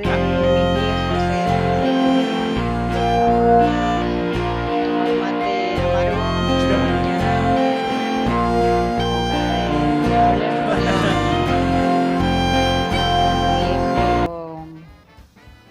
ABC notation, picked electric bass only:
X:1
M:4/4
L:1/16
Q:1/4=84
K:F
V:1 name="Picked electric bass" clef=bass
F,,,2 F,,,6 F,,,2 z4 B,,,2- | B,,,2 B,,,6 B,,,2 z6 | F,,,2 F,,,6 F,,,2 z4 B,,,2- | B,,,2 B,,,6 B,,,2 z2 B,,, A,,, G,,, F,,, |
F,,,2 z2 F,,,4 F,,,6 B,,,2 |]